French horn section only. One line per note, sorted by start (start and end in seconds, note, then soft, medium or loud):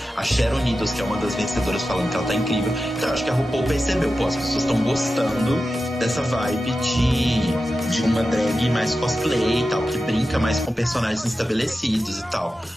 0.31 1.94 B3 soft
1.98 3.65 D#4 medium
3.64 5.28 C#4 medium
5.31 6.13 B3 medium
6.14 6.96 B3 soft
6.97 8.61 A#3 soft
8.65 10.14 F#4 medium
10.31 10.65 D#4 medium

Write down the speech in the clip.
A Sharon Needles, que é uma das vencedoras, falando que ela tá incrível. Então eu acho que a RuPaul percebeu, pô, as pessoas estão gostando dessa vibe de, de uma drag mais cosplay e tal, que brinca mais com personagens estabelecidos e tal.